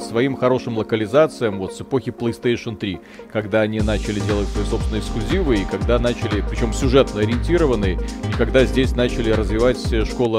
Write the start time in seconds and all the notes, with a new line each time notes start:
Already playing: G#3 A#3 C#4 F4 G#4 A#4 C#5 F5
0.01 A#4
0.17 A#4
0.42 F4
0.67 F4
0.77 A#4
0.92 A#4
1.18 F4
1.43 F4
1.53 A#4
1.68 A#4
1.93 F4
2.18 F4
2.28 A#4
2.43 A#4
2.69 F4
2.79 swell
2.94 F4
3.19 A#4
3.79 G#1 G#3 A#3 C4 D#4 G4 A#4 C5, kick, closed hi-hat, crash, downlifter, shaker
3.95 G4, shaker
4.05 A#4, open hi-hat, shaker
4.12 G5
4.20 G#2 G#3 A#3 C4 D#4 G4 A#4, closed hi-hat, shaker
4.30 kick, clap, closed hi-hat, shaker
4.45 G4, shaker
4.55 G#1 G#3 A#3 C4 D#4 G4, open hi-hat, shaker
4.70 G4, closed hi-hat, shaker
4.80 A#4, kick, closed hi-hat, shaker
4.95 G#3 A#3 C4 D#4 G4 A#4, shaker
5.05 D#1, open hi-hat, shaker
5.21 G4, closed hi-hat, shaker
5.31 kick, clap, closed hi-hat, shaker
5.46 G#3 A#3 C4 D#4 G4, shaker
5.56 A#4, open hi-hat, shaker
5.71 A#4, closed hi-hat, shaker
5.81 G#3 A#3 C4 D#4 G4, kick, closed hi-hat, shaker
5.96 D#1 G4, shaker
6.06 open hi-hat, shaker
6.21 G#2 G#3 A#3 C4 D#4 G4, closed hi-hat, shaker
6.31 A#4, kick, clap, closed hi-hat, shaker
6.47 A#4, shaker
6.56 G#1 G#3 A#3 C4 D#4 G4, open hi-hat, shaker
6.72 G4, closed hi-hat, shaker
6.82 kick, closed hi-hat, shaker
6.97 G#3 A#3 C4 D#4 G4, shaker
7.07 A#4, open hi-hat, shaker
7.22 G#2 A#4, closed hi-hat, shaker
7.32 kick, clap, closed hi-hat, shaker
7.47 G#3 A#3 C4 D#4 G4 F5, shaker
7.58 G#1, open hi-hat, shaker
7.73 D#1 G4, closed hi-hat, shaker
7.82 G#1 G#3 A#3 C4 D#4 G4 A#4, kick, closed hi-hat, shaker
7.98 A#4, shaker
8.08 open hi-hat, shaker
8.23 G#2 G#3 A#3 C4 D#4 G4, closed hi-hat, shaker
8.33 kick, clap, closed hi-hat, shaker
8.48 G4, shaker
8.58 G#1 G#3 A#3 C4 D#4 G4 A#4, open hi-hat, shaker
8.74 A#4, closed hi-hat, shaker
8.84 kick, closed hi-hat, shaker
8.99 G#3 A#3 C4 D#4 G4, shaker
9.09 D#1, open hi-hat, shaker
9.24 G4, closed hi-hat, shaker
9.34 A#4, kick, clap, closed hi-hat, shaker
9.49 G#3 A#3 C4 D#4 G4 A#4, shaker
9.59 open hi-hat, shaker
9.75 G4, closed hi-hat, shaker
9.84 G#3 A#3 C4 D#4 G4, kick, closed hi-hat, shaker
10.00 D#1 G4, shaker
10.10 A#4, open hi-hat, shaker